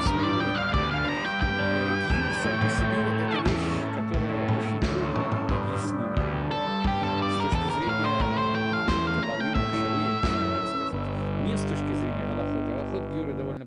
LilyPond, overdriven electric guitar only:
\new Staff \with { instrumentName = "Overdriven electric guitar" } { \time 4/4 \key g \lydian \tempo 4 = 88 <g, d g b d'>8 <d g b d'>16 <g b d'>16 <g, d g b d'>8 <d g b d'>8. <g b d'>8. <g, d g b d'>8 <a, e a cis' e'>16 <a cis' e'>16 | <a, e a cis' e'>8 <e a cis' e'>16 <a cis' e'>16 <a, e a cis' e'>8 <e a cis' e'>8. <a cis' e'>8. <a, e a cis' e'>8 <e a cis' e'>16 <a cis' e'>16 | <g, d g b d'>8 <d g b d'>16 <g b d'>16 <g, d g b d'>8 <d g b d'>8. <g b d'>8. <g, d g b d'>8 <a, e a cis' e'>16 <a cis' e'>16 | <a, e a cis' e'>8 <e a cis' e'>16 <a cis' e'>16 <a, e a cis' e'>8 <e a cis' e'>8. <a cis' e'>8. <a, e a cis' e'>8 <e a cis' e'>16 <a cis' e'>16 |
<g, d g b d' g'>1 | }